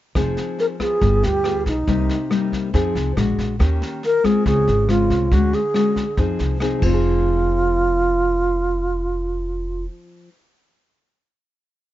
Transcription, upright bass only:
0.16 F1
1.02 G1
1.23 D2
1.66 B1
1.88 C2
2.74 F2
2.95 C2
3.17 A#1
3.39 A#1
3.60 D#2
4.46 C#2
4.67 G#1
5.10 C2
5.32 D2
6.18 F2
6.39 C2
6.82 F1

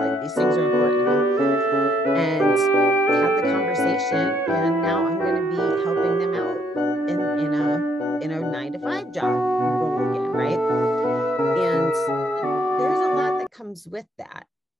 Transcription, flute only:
Already playing: E5
0.36 D5
1.38 E5
2.41 G5
3.45 F#5
4.49 E5
5.58 C#5
6.75 D5
9.23 F#5
9.60 F#5
9.96 F#5
10.34 F#5
10.69 F#5
11.04 F#5
11.39 E5
11.73 E5
12.09 E5
12.42 F#5
12.79 F#5
13.14 F#5

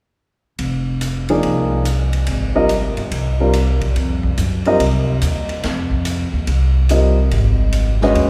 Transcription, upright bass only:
0.59 F1
1.43 C2
2.28 G#1
2.97 G1
3.11 C2
3.96 F2
4.38 F#2
4.79 C2
5.22 D#2
5.64 F2
6.33 D#2
6.47 C2
7.31 G#1
8.14 D#2

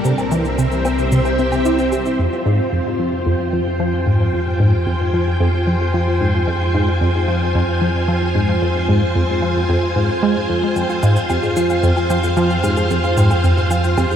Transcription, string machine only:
Already playing: A#4
0.05 C4
0.27 E5
0.55 G4
0.91 C5
2.19 F4
2.47 G5
3.82 G#5
10.05 F5

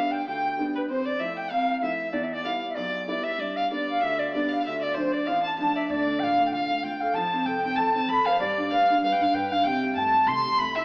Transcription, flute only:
Already playing: F5
0.11 G5
0.27 G5
0.76 B4
0.89 C5
1.06 D5
1.21 E5
1.37 G5
1.50 F5
1.76 F5
1.82 E5
2.12 D5
2.24 E5
2.34 D5
2.45 F5
2.70 E5
2.75 D5
3.08 D5
3.24 E5
3.40 D5
3.56 F5
3.72 D5
3.90 F5
4.04 E5
4.19 D5
4.35 D5
4.53 F5
4.65 E5
4.83 D5
4.98 C5
5.13 D5
5.27 F5
5.46 A5
5.60 A5
5.76 E5
5.89 D5
6.19 F5 G5
6.46 G5
6.53 F5
6.83 G5
7.01 F5
7.14 A5
7.46 G5
7.78 A5
8.11 B5
8.26 F5
8.40 D5
8.72 F5
9.01 F5
9.35 G5
9.52 F5
9.67 G5
9.98 A5
10.28 C6
10.59 B5
10.75 E5

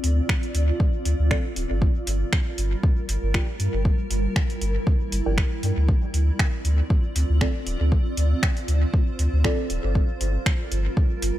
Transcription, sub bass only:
0.04 D2
0.55 D2
1.05 D2
1.19 D2
1.56 D1
1.70 G1
2.07 G1
2.58 G1
3.09 G1
3.23 G1
3.60 G2
3.74 G1
4.11 G1
4.61 G1
5.12 G1
5.26 G1
5.63 G2
5.77 D2
6.14 D2
6.65 D2
7.16 D2
7.30 D2
7.67 D1
7.80 D2
8.17 D2
8.68 D2
9.19 D2
9.33 D2
9.70 D1
9.84 G1
10.21 G1
10.72 G1
11.22 G1

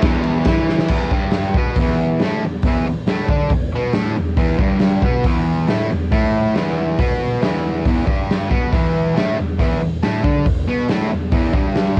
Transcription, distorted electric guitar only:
0.02 E2 E3
0.47 E3 E4
0.90 E2 E3
1.13 G2 G3
1.57 B2 B3
1.80 E2 E3
2.23 A2 A3
2.44 E2
2.65 E2 E3
2.87 E2
3.07 A2 A3
3.30 D3 D4
3.52 E2
3.75 B2 B3
3.94 A2 A3
4.16 E2
4.37 E2 E3
4.60 G2 G3
5.02 B2 B3
5.25 E2 E3
5.67 A2 A3
5.91 E2
6.11 A2 A3
6.54 E2 E3
6.99 B2 B3
7.42 E2 E3
7.86 E2 E3
8.05 G2 G3
8.49 B2 B3
8.72 E2 E3
9.15 A2 A3
9.37 E2
9.59 E2 E3
9.82 E2
10.03 A2 A3
10.24 D3 D4
10.46 E2
10.67 B2 B3
10.89 A2 A3
11.10 E2
11.31 E2 E3
11.54 G2 G3

